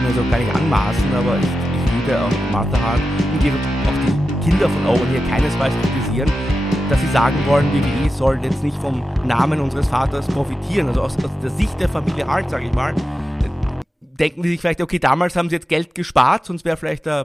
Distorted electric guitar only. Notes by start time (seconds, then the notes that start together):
Already playing: C3 G3 C4
0.32 G2 D3 G3
0.77 A#2 F3 A#3
0.99 G2 D3 G3
1.43 F2 C3 F3
1.87 A#2 F3 A#3
2.30 G2 D3 G3
2.52 G2 D3
2.74 C3 G3 C4
2.96 G2 D3 G3
3.40 C3 G3 C4
3.84 C#3 G#3 C#4
4.08 G2 D3
4.29 G2 D3
4.51 G2 D3 G3
4.94 F2 C3 F3
5.38 A#2 F3 A#3
5.83 G2 D3 G3
6.05 G2 D3
6.26 C3 G3 C4
6.48 G2 D3 G3
6.93 C3 G3 C4
7.38 G2 D3 G3
7.82 A#2 F3 A#3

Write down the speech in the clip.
mir das auch gar nicht anmaßen, aber ich, ich würde auch Martha Hart und die, auch die Kinder von Owen hier keinesfalls kritisieren, dass sie sagen wollen, WWE soll jetzt nicht vom Namen unseres Vaters profitieren. Also aus, aus der Sicht der Familie Hart, sage ich mal, denken die sich vielleicht, okay, damals haben sie jetzt Geld gespart, sonst wäre vielleicht der